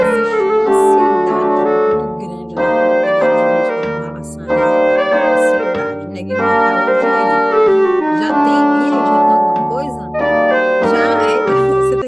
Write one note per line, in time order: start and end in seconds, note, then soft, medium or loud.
0.00 0.78 D2 medium
0.00 0.70 F#3 medium
0.00 0.34 A#4 medium
0.30 0.65 A4 medium
0.30 0.42 A4 medium
0.40 0.51 G4 medium
0.50 0.59 A4 medium
0.59 0.69 A4 medium
0.65 1.98 D3 medium
0.65 0.98 A3 medium
0.65 0.98 D4 medium
0.65 0.98 G4 medium
0.97 1.27 F#4 medium
0.97 1.08 F#4 medium
1.06 1.17 G4 medium
1.15 1.31 F#4 medium
1.28 1.98 F#3 medium
1.28 1.61 A3 medium
1.28 1.62 D4 medium
1.28 1.37 F#4 soft
1.33 1.67 F#4 medium
1.40 1.47 G4 soft
1.48 1.55 F#4 soft
1.55 1.63 G4 medium
1.64 1.92 F#4 medium
1.64 1.95 A4 medium
1.91 2.68 D#2 medium
2.56 3.20 G3 medium
2.56 2.88 A#3 medium
2.56 2.88 D#4 medium
2.56 3.05 C5 medium
2.56 3.06 C5 medium
3.04 3.23 D5 medium
3.04 3.19 D5 medium
3.20 4.49 G3 medium
3.20 3.53 A#3 medium
3.20 3.52 D#4 medium
3.20 3.69 C5 medium
3.20 3.71 C5 medium
3.68 3.98 A#4 medium
3.68 4.01 A#4 medium
3.83 4.60 D#2 loud
4.47 5.11 G3 medium
4.47 4.80 A#3 medium
4.47 4.81 D#4 medium
4.47 4.55 C5 medium
4.47 4.98 C5 medium
4.56 4.63 A#4 medium
4.61 4.96 C5 medium
4.97 5.14 D5 medium
4.97 5.12 D5 medium
5.11 5.80 G3 medium
5.11 5.43 A#3 medium
5.11 5.44 D#4 medium
5.11 5.61 C5 medium
5.11 5.58 C5 medium
5.59 5.66 A#4 medium
5.59 5.73 A#4 medium
5.65 5.76 C5 medium
5.74 6.51 G2 loud
5.74 5.91 A#4 medium
5.74 5.90 A#4 medium
6.30 6.40 C5 medium
6.38 7.00 G3 medium
6.38 6.71 A#3 medium
6.38 6.71 D4 medium
6.38 6.89 A#4 medium
6.38 6.98 A#4 medium
6.88 7.02 C5 medium
6.96 7.03 C5 medium
7.02 7.72 G3 medium
7.02 7.34 A#3 medium
7.02 7.34 D4 medium
7.02 7.54 A#4 medium
7.02 7.52 A#4 medium
7.50 7.57 G4 medium
7.50 7.54 A4 medium
7.50 7.69 A4 loud
7.57 7.66 A4 medium
7.66 8.43 D2 medium
7.66 7.99 G4 medium
7.66 7.87 G4 medium
7.85 8.00 F#4 medium
7.99 8.32 D#4 medium
7.99 8.26 D#4 medium
8.26 8.91 F#3 medium
8.26 8.62 A3 medium
8.26 9.21 D4 medium
8.26 8.62 D4 medium
8.26 8.35 D#4 soft
8.33 9.27 D4 medium
8.92 9.62 F#3 medium
8.92 9.25 A3 medium
8.92 9.25 D4 medium
9.56 10.32 D#2 medium
10.14 10.22 D#5 medium
10.19 10.81 G3 medium
10.19 10.52 A#3 medium
10.19 10.52 D#4 medium
10.19 10.45 D5 medium
10.19 10.53 D5 medium
10.47 10.53 D5 medium
10.51 10.86 C5 medium
10.51 10.82 C5 loud
10.81 11.21 G2 medium
10.81 11.53 G3 medium
10.81 11.14 A#3 medium
10.81 11.15 D#4 medium
10.81 11.49 A#4 medium
10.81 11.07 A#4 medium
11.07 11.16 A#4 medium
11.15 11.38 A4 medium
11.38 11.47 A4 medium
11.46 12.02 C2 loud
11.46 12.02 G4 medium
11.46 11.91 G4 medium
11.96 12.02 G4 medium